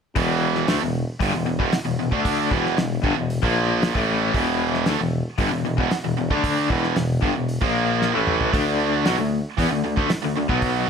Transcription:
0.16 0.65 E1 medium
0.16 0.67 E2 medium
0.16 0.68 B2 medium
0.16 0.68 E3 loud
0.16 kick loud
0.16 open hi-hat medium
0.55 snare soft
0.68 0.81 D2 medium
0.68 0.81 D3 medium
0.68 0.81 A3 loud
0.68 snare loud
0.68 open hi-hat medium
0.81 1.07 E1 medium
0.81 1.02 E2 medium
0.81 1.03 B2 medium
1.20 1.33 G1 medium
1.20 1.33 G2 medium
1.20 1.33 D3 loud
1.20 kick loud
1.20 open hi-hat medium
1.34 1.46 E1 medium
1.34 1.45 E2 medium
1.34 1.45 B2 medium
1.46 1.59 E1 medium
1.46 1.58 E2 medium
1.46 1.59 B2 medium
1.59 1.72 E1 medium
1.59 1.71 E2 medium
1.59 1.73 B2 medium
1.59 kick medium
1.72 1.86 E1 soft
1.72 muted overdriven electric guitar stroke medium
1.72 muted distorted electric guitar stroke medium
1.72 snare loud
1.72 open hi-hat medium
1.85 1.99 E1 medium
1.85 1.98 E2 medium
1.85 1.98 B2 medium
1.99 2.11 E1 medium
1.99 2.12 E2 medium
1.99 2.11 B2 medium
2.11 2.49 D2 medium
2.11 2.50 D3 medium
2.11 2.51 A3 medium
2.11 2.51 D4 medium
2.11 kick loud
2.25 kick medium
2.25 open hi-hat medium
2.51 2.76 E1 medium
2.51 2.76 E2 medium
2.51 2.76 B2 loud
2.51 2.77 E3 loud
2.51 kick loud
2.66 snare soft
2.77 3.03 E1 medium
2.77 2.98 E2 medium
2.77 2.98 B2 medium
2.77 snare loud
2.77 open hi-hat medium
3.02 3.16 G1 loud
3.02 3.15 G2 medium
3.02 3.16 D3 medium
3.02 kick loud
3.16 3.41 E1 medium
3.16 3.37 E2 medium
3.16 3.37 B2 medium
3.30 open hi-hat soft
3.42 3.92 A#1 medium
3.42 3.93 A#2 medium
3.42 3.94 F3 medium
3.42 3.95 A#3 medium
3.42 kick loud
3.83 snare loud
3.83 open hi-hat medium
3.93 4.32 A1 loud
3.93 4.33 A2 medium
3.93 4.33 E3 medium
3.93 4.34 A3 medium
3.93 kick loud
4.34 4.83 E1 medium
4.34 4.86 E2 loud
4.34 4.86 B2 loud
4.34 4.86 E3 loud
4.34 kick loud
4.34 open hi-hat medium
4.74 snare soft
4.86 4.99 D2 medium
4.86 4.99 D3 loud
4.86 5.00 A3 loud
4.86 snare loud
4.86 open hi-hat medium
4.99 5.24 E1 medium
4.99 5.21 E2 medium
4.99 5.21 B2 medium
5.38 5.51 G1 medium
5.38 5.51 G2 medium
5.38 5.51 D3 medium
5.38 kick loud
5.38 open hi-hat medium
5.52 5.64 E1 medium
5.52 5.64 E2 medium
5.52 5.64 B2 medium
5.65 5.77 E1 medium
5.65 5.76 E2 medium
5.65 5.77 B2 medium
5.77 5.90 E1 medium
5.77 5.90 E2 medium
5.77 5.91 B2 loud
5.77 kick medium
5.91 6.03 E1 soft
5.91 muted overdriven electric guitar stroke medium
5.91 muted distorted electric guitar stroke medium
5.91 snare loud
5.91 open hi-hat medium
6.04 6.17 E1 medium
6.04 6.18 E2 medium
6.04 6.17 B2 medium
6.18 6.30 E1 medium
6.18 6.31 E2 medium
6.18 6.30 B2 medium
6.30 6.69 D3 medium
6.30 6.69 A3 medium
6.30 6.70 D4 medium
6.30 kick loud
6.44 kick medium
6.44 open hi-hat medium
6.69 6.95 E1 medium
6.69 6.95 E2 medium
6.69 6.95 B2 medium
6.69 6.96 E3 loud
6.69 kick loud
6.83 snare soft
6.96 7.21 E1 medium
6.96 7.17 E2 medium
6.96 7.17 B2 medium
6.96 snare loud
6.96 open hi-hat medium
7.21 7.35 G1 medium
7.21 7.34 G2 medium
7.21 7.34 D3 loud
7.21 kick loud
7.36 7.60 E1 medium
7.36 7.57 E2 medium
7.36 7.57 B2 medium
7.49 open hi-hat medium
7.62 8.10 A#1 medium
7.62 8.13 A#2 medium
7.62 8.14 F3 medium
7.62 8.14 A#3 loud
7.62 kick loud
8.02 snare medium
8.14 8.51 A1 medium
8.14 8.52 A2 medium
8.14 8.53 E3 medium
8.14 8.53 A3 medium
8.27 mid tom medium
8.41 floor tom medium
8.53 9.02 D2 medium
8.53 9.05 D3 medium
8.53 9.05 A3 medium
8.53 9.05 D4 loud
8.53 kick loud
8.53 open hi-hat medium
9.05 9.18 B1 medium
9.05 9.18 B2 medium
9.05 9.18 F#3 medium
9.05 snare loud
9.05 open hi-hat medium
9.20 9.43 D2 medium
9.20 9.40 D3 medium
9.20 9.40 A3 medium
9.58 9.70 E2 medium
9.58 9.70 E3 medium
9.58 9.71 B3 medium
9.58 kick medium
9.58 open hi-hat medium
9.71 9.83 D2 medium
9.71 9.84 D3 medium
9.71 9.85 A3 medium
9.85 9.96 D2 medium
9.85 9.97 D3 medium
9.85 9.98 A3 medium
9.97 10.09 D2 medium
9.97 10.10 D3 medium
9.97 10.10 A3 loud
9.97 kick loud
10.09 10.22 D2 soft
10.09 muted distorted electric guitar stroke medium
10.09 muted overdriven electric guitar stroke medium
10.09 snare loud
10.09 open hi-hat medium
10.24 10.36 D2 medium
10.24 10.36 D3 medium
10.24 10.37 A3 medium
10.37 10.49 D2 medium
10.37 10.48 D3 medium
10.37 10.49 A3 medium
10.48 10.86 B1 medium
10.48 10.87 B2 medium
10.48 10.88 F#3 medium
10.48 10.88 B3 medium
10.48 kick loud
10.62 kick loud
10.62 open hi-hat medium

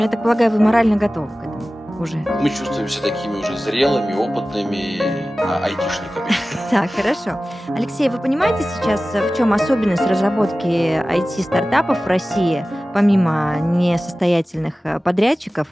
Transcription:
0.00 0.58 A#2 medium
0.00 0.58 F3 soft
0.00 0.59 G#3 soft
0.00 0.57 G#4 medium
0.00 0.62 D5 medium
0.00 0.62 F5 medium
0.21 0.60 D4 soft
0.59 2.24 D#2 soft
0.59 2.25 F#4 soft
0.59 1.83 D#5 medium
1.04 2.25 A#2 soft
1.46 2.26 D#3 soft
1.88 2.27 F#3 soft
2.26 5.39 C#2 medium
2.26 3.83 F4 soft
2.26 2.68 C#5 medium
2.66 3.47 C#3 soft
2.66 3.08 C5 medium
3.03 3.47 C#5 medium
3.10 4.62 F3 soft
3.43 3.86 D#5 medium
3.49 4.26 C#3 soft
3.83 5.38 C5 medium
3.83 5.06 F5 medium
3.87 5.39 G#3 medium
4.27 5.03 C#3 soft
4.66 5.40 G#2 soft
5.00 5.42 C#5 medium
5.05 5.42 C#3 soft
5.38 6.14 A#4 medium
5.38 5.79 D#5 medium
5.42 8.40 F#2 medium
5.79 6.55 F3 soft
5.79 6.19 C#5 medium
6.16 7.65 A#3 soft
6.16 6.88 A#4 medium
6.56 7.29 F3 soft
6.94 8.41 F4 medium
7.31 8.04 F3 soft
7.68 8.42 C#3 medium
8.06 8.43 F3 soft
8.42 11.48 F2 medium
8.42 9.95 A4 medium
8.42 8.83 D#5 medium
8.81 9.59 D#3 soft
8.81 9.22 C5 medium
9.20 10.73 A3 medium
9.20 9.61 C#5 medium
9.59 10.38 D#3 medium
9.59 10.00 D#5 medium
9.98 11.49 C4 medium
9.98 11.49 A4 medium
9.98 11.10 F5 medium
10.39 11.13 D#3 soft
10.77 11.50 C3 soft
11.13 11.51 D#3 soft
11.13 11.53 C5 medium
11.52 13.09 A#2 medium
11.52 13.06 G#4 soft
11.52 11.92 C#5 medium
11.90 12.69 C#4 soft
11.90 12.31 D#5 medium
12.30 13.88 F3 soft
12.30 13.07 F5 medium
12.71 13.51 C#4 soft
13.11 14.19 A#2 soft
13.53 14.19 C#4 soft
13.92 14.19 F3 soft

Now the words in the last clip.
Я так полагаю, вы морально готовы к этому уже. Мы чувствуемся такими уже зрелыми, опытными а, айтишниками. Так, хорошо. Алексей, вы понимаете сейчас, в чем особенность разработки IT-стартапов в России, помимо несостоятельных э, подрядчиков?